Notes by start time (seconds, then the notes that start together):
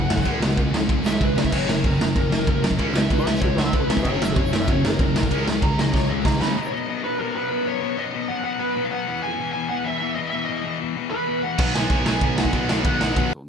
Already playing: C#4 F#5
0.10 F#2 C#3 F#3, snare
0.17 kick
0.24 C#2 C#3 G#3 C#4, kick, ride
0.41 C#3 G#3, snare
0.57 C#2 C#3 G#3, kick, ride
0.72 C#2 C#3 G#3, snare
0.89 C#2 C#3 G#3, kick, ride
1.05 C#2 C#3 G#3 E5, snare
1.21 C#2 C#3 G#3 B4, kick, ride
1.35 C#3 G#3 C#4 E5, snare
1.45 kick
1.52 F#1 F#2 C#3 F#3 C#5, kick, crash
1.68 F#2 C#3 A#4, snare
1.84 F#1 F#2 C#3, kick, ride
1.99 F#1 F#2 C#3, snare
2.15 F#1 F#2 C#3, kick, ride
2.31 F#1 F#2 C#3, snare
2.47 F#1 F#2 C#3, kick, ride
2.62 F#2 C#3 F#3, snare
2.71 kick
2.79 C#2 C#3 G#3 C#4, kick, ride
2.94 C#3 G#3 E5, snare
3.10 C#2 C#3 G#3 B4, kick, ride
3.26 C#2 C#3 G#3 E5, snare
3.41 C#2 C#3 G#3 C#5, kick, ride
3.58 C#2 C#3 G#3 E5, snare
3.73 C#2 C#3 G#3 B4, kick, ride
3.88 C#3 G#3 C#4 E5, snare
3.97 kick
4.04 F#1 F#2 C#3 F#3 C#5, kick, ride
4.21 F#2 C#3 E5, snare
4.36 F#1 F#2 C#3 C#5, kick, ride
4.52 F#1 F#2 C#3 E5, snare
4.68 F#1 F#2 C#3 C#5, kick, ride
4.85 F#1 F#2 C#3 A#4, snare
4.99 F#1 F#2 C#3, kick, ride
5.14 B1 F#2 C#3 F#3, snare
5.23 kick
5.31 C#2 C#3 G#3 C#4, kick, ride
5.47 C#3 G#3, snare
5.62 C#2 C#3 G#3 A#5, kick, ride
5.79 C#2 C#3 G#3 D#5, snare
5.94 C#2 C#3 G#3 C#5, kick, snare
6.10 C#2 C#3 G#3 D#5 F5
6.25 C#2 C#3 G#3 A#5, kick, snare
6.40 C#3 G#3 C#4 D#5 B5, snare
6.57 B2 F#3 B3
6.67 C#5
6.73 B2 F#3 B3 D#5
6.88 B2 F#3 B3
7.03 B2 F#3 B3 B4
7.19 B2 F#3 B3 A#4
7.36 B2 F#3 B3 B4
7.51 B2 F#3 B3
7.66 B2 F#3 B3 C#5
7.81 B2 F#3 B3
7.97 B2 F#3 B3 D#5
8.13 B2 F#3 B3
8.28 B2 F#3 B3 F#5
8.44 B2 F#3 B3 F#5
8.59 B2 F#3 B3 B4
8.75 B2 F#3 B3
8.84 F5
8.91 B2 F#3 B3 F#5
9.06 E2 B2 E3
9.23 E2 B2 E3 G#5
9.39 E2 B2 E3
9.52 E2 B2 E3 G#5
9.69 E2 B2 E3 F#5
9.84 E2 B2 E3 E5
9.98 E2 B2 E3 E5
10.15 E2 B2 E3 D#5
10.30 E2 B2 E3 E5
10.45 E3 D#5
10.49 E2 B2
10.64 E2 B2 E3
10.81 E2 B2 E3
10.96 E2 B2 E3
11.10 E2 B2 E3 B4
11.28 E2 B2 E3
11.43 E2 B2 E3 F#5
11.58 B1 B2 F#3 B3, kick, crash
11.74 B2 F#3 B3 G#5, snare
11.90 B1 B2 F#3 B3, kick, ride
12.05 B1 B2 F#3 B3 G#5, snare
12.21 B1 B2 F#3 B3, kick, ride
12.37 B2 F#3 B3 F#5, snare
12.45 kick
12.53 B1 B2 F#3 B3, kick, ride
12.69 B1 B2 F#3 B3 F5, snare
12.84 B1 B2 F#3 B3 F#5, kick, ride
13.00 B1 B2 F#3 B3 F#5, snare
13.16 B1 B2 F#3 B3, kick, ride